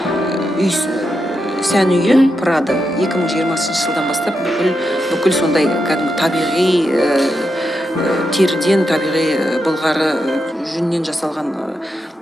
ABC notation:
X:1
M:4/4
L:1/8
Q:"Swing 16ths" 1/4=91
K:Dphr
V:1 name="Alto saxophone"
E D E F G3 z | d f2 f2 d c2 | d f2 f z d c2 | B c2 c2 B2 c |]
V:2 name="Grand piano"
[F,G,=B,CGd]4- [F,G,B,CGd] [F,G,CDG]3 | [F,A,CDA]8 | [F,A,CDA]8 | [F,G,CDG]8 |]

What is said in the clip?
үй сән үйі прада. Екі мың жиырмасыншы жылдан бастап бүкіл бүкіл сондай кәдімгі табиғи теріден табиғи былғары жүннен жасалған